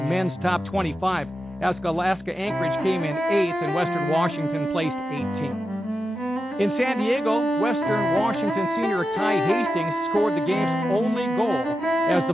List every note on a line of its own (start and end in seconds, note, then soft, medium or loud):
0.00 0.36 C3 medium
0.38 0.71 G2 medium
0.72 1.06 E2 soft
1.08 2.10 C2 soft
2.46 2.78 C3 medium
2.46 2.79 E4 medium
2.81 2.98 C4 medium
2.99 3.16 D4 medium
3.14 3.47 E4 medium
3.49 3.65 F4 medium
3.67 3.83 G4 medium
3.82 4.14 F3 medium
3.82 4.16 F4 medium
4.15 4.32 E4 medium
4.32 4.82 D4 medium
4.83 5.17 C4 medium
5.17 5.49 G2 medium
5.17 5.51 B3 medium
5.51 5.68 A3 medium
5.68 5.85 G3 medium
5.85 6.18 A3 medium
6.18 6.35 B3 medium
6.36 6.52 C4 medium
6.51 6.85 D4 medium
6.83 7.00 B3 medium
6.99 7.17 C4 medium
7.15 7.84 D4 medium
7.82 8.15 C3 medium
7.82 8.17 E4 medium
8.16 8.34 C4 medium
8.34 8.51 D4 medium
8.49 8.84 E4 medium
8.83 9.00 G4 medium
9.00 9.17 A4 medium
9.16 9.48 D4 medium
9.16 9.50 G4 medium
9.49 9.67 F4 medium
9.66 10.16 E4 medium
10.15 10.49 D4 medium
10.49 10.80 E3 medium
10.49 10.82 C4 medium
10.82 10.99 B3 medium
10.99 11.15 A3 medium
11.16 11.48 B3 medium
11.48 11.64 C4 medium
11.65 11.71 D4 medium
11.81 12.13 E4 medium
12.15 12.31 C4 medium